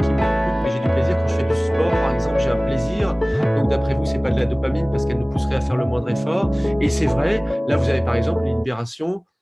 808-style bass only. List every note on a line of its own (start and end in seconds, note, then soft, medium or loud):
0.00 0.20 C#2 loud
0.21 0.44 A1 loud
0.43 0.55 G#1 loud
0.53 0.64 A1 loud
0.86 1.89 E2 loud
1.93 2.96 A1 loud
3.00 3.33 A1 loud
3.32 3.42 E3 loud
3.43 3.63 A2 loud
3.64 4.26 C#2 loud
4.28 5.32 C#2 loud
5.36 5.69 C#2 loud
5.68 5.85 C#3 medium
5.84 5.99 C#2 loud
6.43 6.84 B1 loud
6.86 7.06 C#2 loud
7.07 7.30 A1 loud
7.28 7.41 G#1 loud
7.39 7.49 A1 loud
7.71 8.66 E2 loud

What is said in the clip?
qui me coûtent, mais j'ai du plaisir. Quand je fais du sport, par exemple, j'ai un plaisir. Donc, d'après vous, c'est pas de la dopamine parce qu'elle nous pousserait à faire le moindre effort. Et c'est vrai. Là, vous avez par exemple une libération